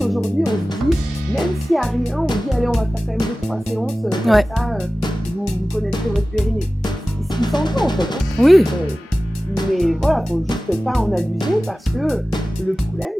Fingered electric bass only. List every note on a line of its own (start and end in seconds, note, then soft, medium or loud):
0.00 0.72 G2 loud
0.92 1.64 D2 medium
1.83 2.37 A1 medium
2.52 3.24 A1 loud
3.42 3.61 A2 loud
3.66 4.38 A2 loud
4.57 5.29 A1 loud
5.48 6.20 A1 loud
6.39 6.93 G1 loud
7.07 7.25 G1 loud
7.30 8.02 A1 loud
8.21 8.93 D2 loud
9.12 9.67 A1 medium
9.82 10.54 A1 loud
10.72 10.91 A2 medium
10.95 11.68 A2 loud
11.87 12.59 A1 loud
12.79 13.05 A1 medium